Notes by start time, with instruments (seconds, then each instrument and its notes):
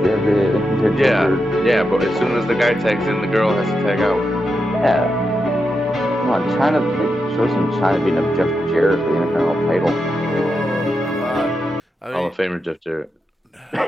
Already playing: string section C#3 F#3 A3 E4
0.03 grand piano A1 A2 C#4 F#4 A4, soft synth lead A4
0.52 grand piano C#4 F#4 A4
1.02 grand piano C#4 F#4 A4
1.51 grand piano C#4 F#4 A4
2.00 grand piano C#4 F#4 A4
2.49 grand piano C#4 F#4 B4
2.99 grand piano C#4 F#4 A4
3.48 grand piano C#4 F#4 G#4
3.97 grand piano B1 B2 B3 D4 A4, string section B2 A3 D4, soft synth lead A4
4.45 grand piano B3 D4 G#4
4.74 soft synth lead E5
4.94 grand piano B3 D4 A4
5.44 grand piano B3 D4 F#4, soft synth lead D5
5.93 grand piano B3 D4 A4, soft synth lead C#5
6.22 soft synth lead B4
6.43 grand piano B3 D4 A4, soft synth lead B4
6.92 grand piano B3 D4 A4, soft synth lead A4
7.42 grand piano A3 B3 D4, soft synth lead G#4
7.90 grand piano E2 E3 D4 E4 G#4, string section E3 G#3
8.40 grand piano D4 E4 G#4
8.89 grand piano D4 E4 B4
9.38 grand piano D4 E4 G#4
9.87 grand piano D4 E4 G#4, string section C#5
10.36 grand piano D4 E4 G#4
10.85 grand piano D4 E4 G#4
11.34 grand piano D4 E4 B4
11.38 soft synth lead E5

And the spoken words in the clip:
They have the intergender. Yeah, yeah, but as soon as the guy tags in, the girl has to tag out. Yeah. Come on, Chyna, like, show some Chyna beating up Jeff Jarrett for the Intercontinental title. Oh God! I Hall mean, of Famer Jeff Jarrett.